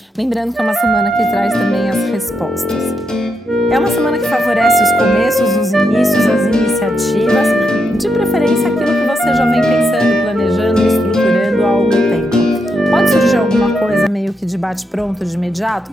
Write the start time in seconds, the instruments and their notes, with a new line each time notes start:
0.56 clarinet D5
0.76 clarinet F5
1.12 tuba A#1, clarinet F5
1.51 steel-string acoustic guitar A#3 D4 F4, clarinet D5
1.71 clarinet C5
1.92 steel-string acoustic guitar A#3 D4 F4
2.08 clarinet A#4
2.29 tuba F1, clarinet A4
2.69 steel-string acoustic guitar A3 C4 F4
3.08 steel-string acoustic guitar A3 C4 F4
3.46 tuba A#1, clarinet A#4
3.85 steel-string acoustic guitar A#3 D4 F4, clarinet A#4
4.23 steel-string acoustic guitar A#3 D4 F4, clarinet D5
4.60 tuba F1, clarinet F5
4.99 steel-string acoustic guitar A3 C4 F4, clarinet C5
5.35 steel-string acoustic guitar A3 C4 F4, clarinet C5
5.73 tuba G1, clarinet D5
5.94 clarinet D#5
6.13 steel-string acoustic guitar A#3 D4 G4, clarinet D5
6.29 clarinet C5
6.50 steel-string acoustic guitar A#3 D4, clarinet A#4
6.54 steel-string acoustic guitar G4
6.87 tuba D2, clarinet A4
7.27 steel-string acoustic guitar A3 D4 F4, clarinet D5
7.50 tuba C2
7.68 tuba A1, steel-string acoustic guitar A3 D4 F4
7.88 tuba G1
8.03 clarinet A#4
8.07 tuba G1
8.43 clarinet A#4
8.47 steel-string acoustic guitar A#3 D4 G4
8.76 clarinet D#5
8.80 clarinet D5
8.86 steel-string acoustic guitar A#3 D4 G4
9.19 tuba D#2, clarinet F5
9.57 clarinet D#5
9.63 steel-string acoustic guitar A#3 D#4 G4
9.97 steel-string acoustic guitar A#3, clarinet D5
10.01 steel-string acoustic guitar D#4 G4
10.35 tuba F2, clarinet A4
10.74 steel-string acoustic guitar A3 C4 F4, clarinet A4
11.14 steel-string acoustic guitar A3 C4 F4, clarinet C5
11.53 tuba A#1, clarinet A#4
11.91 steel-string acoustic guitar A#3 D4 F4, marimba G4
12.32 steel-string acoustic guitar A#3 D4 F4, marimba F4
12.65 clarinet D#5
12.72 tuba G1, clarinet D5
13.11 steel-string acoustic guitar A#3 D4 G4, clarinet C5
13.34 clarinet A#4
13.51 steel-string acoustic guitar A#3 D4 G4, clarinet A#4
13.74 clarinet D#5
13.89 tuba D2, clarinet D5